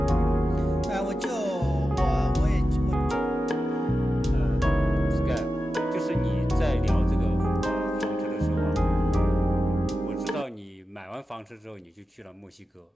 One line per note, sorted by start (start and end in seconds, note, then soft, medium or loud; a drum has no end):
0.00 0.09 F#3 soft
0.00 2.00 B3 medium
0.00 0.10 C#4 medium
0.00 0.10 F4 medium
0.00 0.10 G#4 medium
0.00 2.38 A#4 medium
0.00 2.37 C#5 medium
0.08 0.81 D#2 medium
0.08 2.31 F#3 soft
0.08 1.57 A#3 medium
0.08 2.32 C#4 soft
0.08 2.32 F4 medium
0.08 1.56 F#4 medium
0.08 kick loud
0.08 closed hi-hat medium
0.84 muted fretless electric bass stroke soft
0.84 closed hi-hat medium
1.22 cross-stick medium
1.22 closed hi-hat medium
1.62 1.95 C#2 medium
1.91 1.98 G#4 medium
1.97 2.32 C2 medium
1.97 2.36 B3 medium
1.97 2.95 F#4 medium
1.97 kick medium
1.97 closed hi-hat medium
2.35 3.07 C#2 medium
2.35 3.49 E3 soft
2.35 2.93 B3 soft
2.35 3.49 D#4 soft
2.35 kick loud
2.35 closed hi-hat medium
2.93 3.02 B3 medium
2.93 3.01 G#4 medium
3.10 4.59 C#4 medium
3.10 4.66 A#4 medium
3.10 muted fretless electric bass stroke soft
3.10 closed hi-hat medium
3.48 3.83 E3 soft
3.48 3.83 B3 soft
3.48 3.83 D#4 soft
3.48 cross-stick medium
3.48 closed hi-hat medium
3.88 4.21 B1 medium
4.24 4.59 C2 medium
4.24 kick medium
4.24 closed hi-hat medium
4.62 5.34 C#2 medium
4.62 5.12 E3 soft
4.62 5.13 B3 soft
4.62 5.13 D#4 medium
4.62 5.72 E4 medium
4.62 5.78 C#5 medium
4.62 kick loud
4.62 closed hi-hat medium
5.37 muted fretless electric bass stroke soft
5.37 closed hi-hat medium
5.75 6.48 D#4 medium
5.75 6.53 B4 medium
5.75 cross-stick medium
5.75 closed hi-hat medium
6.15 6.48 B1 medium
6.50 6.85 E1 medium
6.50 6.87 A#3 medium
6.50 6.89 F#4 medium
6.50 kick medium
6.50 closed hi-hat medium
6.88 7.60 F2 medium
6.88 7.98 G3 soft
6.88 7.98 G#3 soft
6.88 7.38 C4 medium
6.88 7.64 D#4 medium
6.88 7.36 G4 medium
6.88 kick loud
6.88 closed hi-hat medium
7.40 7.45 G4 medium
7.45 7.63 C4 medium
7.45 7.64 G#4 medium
7.63 8.39 D#4 medium
7.63 8.60 C5 medium
7.63 muted fretless electric bass stroke soft
7.63 closed hi-hat medium
8.00 cross-stick medium
8.00 closed hi-hat medium
8.40 8.74 D#2 medium
8.40 8.73 G3 soft
8.40 8.74 G#3 soft
8.40 8.74 D#4 soft
8.57 8.76 D4 medium
8.57 8.75 A#4 medium
8.76 9.11 E2 medium
8.76 9.13 C4 medium
8.76 9.15 G#4 medium
8.76 kick medium
8.76 closed hi-hat medium
9.14 9.86 F2 medium
9.14 10.42 G3 soft
9.14 10.42 G#3 soft
9.14 10.42 C4 medium
9.14 10.42 D#4 medium
9.14 10.42 G4 medium
9.14 kick loud
9.14 closed hi-hat medium
9.89 muted fretless electric bass stroke soft
9.89 closed hi-hat medium
10.27 cross-stick medium
10.27 closed hi-hat medium